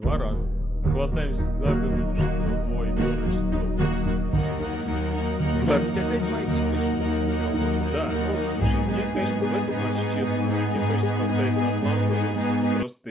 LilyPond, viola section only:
\new Staff \with { instrumentName = "Viola section" } { \time 4/4 \key ees \minor \tempo 4 = 112 <bes ges'>8 <bes ges'>8 r8 <bes ges'>8 <bes ges'>8 <ges ees'>8 <bes ges'>8 <bes ges'>8 | <bes ges'>8 <bes ges'>8 r8 <bes ges'>8 <bes ges'>8 <ges ees'>8 <bes ges'>8 <bes ges'>8 | <bes ees'>8 <bes ees'>8 <bes ees'>8 <bes ees'>8 <bes ees'>8 <bes ees'>8 <bes ees'>8 <bes ees'>8 | <bes ees'>8 <bes ees'>8 <bes ees'>8 <bes ees'>8 <bes ees'>8 <bes ees'>8 <bes ees'>8 <bes ees'>8 |
<ces' ees'>8 <ces' ees'>8 <ces' ees'>8 <ces' ees'>8 <ces' ees'>8 <ces' ees'>8 <ces' ees'>8 <ces' ees'>8 | <ces' ees'>8 <ces' ees'>8 <ces' ees'>8 <ces' ees'>8 <ces' ees'>8 <ces' ees'>8 <ces' ees'>8 <ces' ees'>8 | }